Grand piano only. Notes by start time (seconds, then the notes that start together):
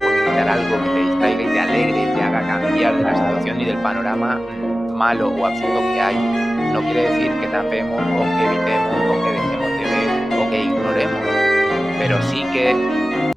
Already playing: A2 A3 D#4 C5
0.26 F2 G#3 G#4 C#5
0.73 F#2
1.21 A#3 F#4 C#5
1.68 D#2 C4 F#4 C5
2.15 F2 C4 F4 C5
2.62 F#2 A#3 D#4 D#5
3.10 F2 A3 F4 D#5
3.60 A#2
4.12 A#3 F4 C#5
4.62 A#3 F4 C#5
5.13 A#2
5.62 A#3 F4 C#5
6.10 A#2 A#3 G#4 D5
6.57 D#2
7.05 A#3 A#4 D#5
7.51 A#3 A#4 D#5
7.98 F2
8.45 A3 F4 D#5
8.91 A#1 A#3 F4 C#5
9.37 C#2
9.85 A#3 F4 C#5
10.31 A#3 F4 C#5
10.77 A2
11.24 A3 D#4 C5
11.70 F2 G#3 G#4 C#5
12.17 F#2
12.65 A#3 F#4 C#5
13.13 D#2 C4 F#4 C5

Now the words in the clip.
por qué quitar algo que te distraiga y te alegre, te haga cambiar de la situación ni del panorama mm, malo o absurdo que hay no quiere decir que tapemos o que evitemos o que dejemos de ver o que ignoremos. Pero sí que